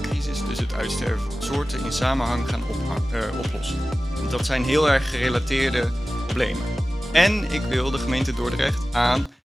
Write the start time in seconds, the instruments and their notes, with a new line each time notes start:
Already playing: analog synth pad G3 A#3 G4 A4
0.11 supersaw synth G3 A#3 D4 D5, analog synth lead D6, kick, closed hi-hat, tambourine
0.23 closed hi-hat, tambourine
0.35 detuned saw bass G1, supersaw synth G3 A#3 D4 A4 D5, analog synth lead D6, open hi-hat, tambourine
0.47 closed hi-hat, tambourine
0.59 kick, clap, closed hi-hat, tambourine
0.71 supersaw synth G3 A#3 D4 A4 C5, analog synth lead C6, closed hi-hat
0.83 detuned saw bass G1, open hi-hat, tambourine
0.95 closed hi-hat, tambourine
1.07 supersaw synth G3 A#3 D4 A4 D5, analog synth lead D6, kick, closed hi-hat, tambourine
1.19 closed hi-hat, tambourine
1.30 detuned saw bass G1, open hi-hat, tambourine
1.42 supersaw synth G3 A#3 D4 A4 E5, analog synth lead E6, closed hi-hat, tambourine
1.54 kick, clap, closed hi-hat, tambourine
1.66 closed hi-hat
1.78 detuned saw bass F1, supersaw synth G3 A#3 D4 A4 E5, analog synth lead E6, open hi-hat, tambourine
1.90 closed hi-hat, tambourine
2.02 supersaw synth E3 C4 D4 G4 D5, analog synth pad C4 D5 E5, analog synth lead D6, kick, closed hi-hat, ride, tambourine
2.14 closed hi-hat, tambourine
2.26 detuned saw bass C2, supersaw synth E3 C4 D4 G4 D5, analog synth lead D6, open hi-hat, tambourine
2.38 closed hi-hat, tambourine
2.49 kick, clap, closed hi-hat, ride, tambourine
2.61 supersaw synth E3 C4 D4 G4 C5, analog synth lead C6, closed hi-hat
2.73 detuned saw bass C2, open hi-hat, tambourine
2.85 closed hi-hat, tambourine
2.97 supersaw synth E3 C4 D4 G4 D5, analog synth lead D6, kick, closed hi-hat, ride, tambourine
3.09 closed hi-hat, tambourine
3.21 detuned saw bass A#1, open hi-hat, tambourine
3.33 supersaw synth E3 C4 D4 G4 E5, analog synth lead E6, closed hi-hat, tambourine
3.45 kick, clap, closed hi-hat, ride, tambourine
3.57 closed hi-hat
3.68 detuned saw bass C2, supersaw synth E3 C4 D4 G4 E5, analog synth lead E6, open hi-hat, tambourine
3.80 closed hi-hat, tambourine
3.92 supersaw synth E3 D4 G4 D5, analog synth lead D6, kick, closed hi-hat, ride, tambourine
4.04 closed hi-hat, tambourine
4.16 detuned saw bass C2, supersaw synth E3 C4 D4 G4 D5, analog synth lead D6, open hi-hat, tambourine
4.28 closed hi-hat, tambourine
4.40 kick, clap, closed hi-hat, ride, tambourine
4.52 supersaw synth E3 C4 D4 G4 C5, analog synth lead C6, closed hi-hat
4.64 detuned saw bass C2, open hi-hat, tambourine
4.76 closed hi-hat, tambourine
4.88 supersaw synth E3 C4 D4 G4 D5, analog synth lead D6, kick, closed hi-hat, ride, tambourine
4.99 closed hi-hat, tambourine
5.11 detuned saw bass A#1, open hi-hat, tambourine
5.23 supersaw synth E3 C4 D4 G4 E5, analog synth lead E6, closed hi-hat, tambourine
5.35 kick, clap, closed hi-hat, ride, tambourine
5.47 closed hi-hat
5.59 detuned saw bass C2, supersaw synth E3 C4 D4 G4 E5, analog synth lead E6, open hi-hat, tambourine
5.71 closed hi-hat, tambourine
5.83 supersaw synth F3 A#3 D4 A#4 D5, analog synth pad A#3 A#4 D5 F5, analog synth lead D6, kick, closed hi-hat, ride, tambourine
5.95 closed hi-hat, tambourine
6.07 detuned saw bass A#1, supersaw synth F3 A#3 D4 A#4 D5, analog synth lead D6, open hi-hat, tambourine
6.19 closed hi-hat, tambourine
6.30 kick, clap, closed hi-hat, ride, tambourine
6.42 supersaw synth F3 A#3 D4 A#4 C5, analog synth lead C6, closed hi-hat
6.54 detuned saw bass A#1, open hi-hat, tambourine
6.66 closed hi-hat, tambourine
6.78 supersaw synth F3 A#3 D4 A#4 D5, analog synth lead D6, kick, closed hi-hat, ride, tambourine
6.90 closed hi-hat, tambourine
7.02 detuned saw bass F1, open hi-hat, tambourine
7.14 supersaw synth F3 A#3 D4 A#4 F5, analog synth lead F6, closed hi-hat, tambourine
7.25 kick, clap, closed hi-hat, ride, tambourine
7.38 closed hi-hat
7.49 detuned saw bass A#1, supersaw synth F3 A#3 D4 A#4 F5, analog synth lead F6, open hi-hat, tambourine
7.61 closed hi-hat, tambourine
7.73 supersaw synth F3 A#3 D4 A#4 D5, analog synth lead D6, kick, closed hi-hat, ride, tambourine
7.85 closed hi-hat, tambourine
7.97 detuned saw bass A#1, supersaw synth F3 A#3 D4 A#4 D5, analog synth lead D6, open hi-hat, tambourine
8.09 clap, closed hi-hat, tambourine
8.21 kick, clap, closed hi-hat, ride, tambourine
8.33 supersaw synth F3 A#3 D4 A#4 C5, analog synth lead C6, closed hi-hat, tambourine
8.45 detuned saw bass A#1, open hi-hat, tambourine
8.57 closed hi-hat, tambourine
8.68 supersaw synth F3 A#3 D4 A#4 D5, analog synth lead D6, kick, closed hi-hat, ride, tambourine
8.80 closed hi-hat, tambourine
8.92 detuned saw bass A#1, open hi-hat, tambourine
9.04 supersaw synth F3 A#3 D4 A#4 F5, analog synth lead F6, closed hi-hat, tambourine
9.16 kick, clap, closed hi-hat, ride, tambourine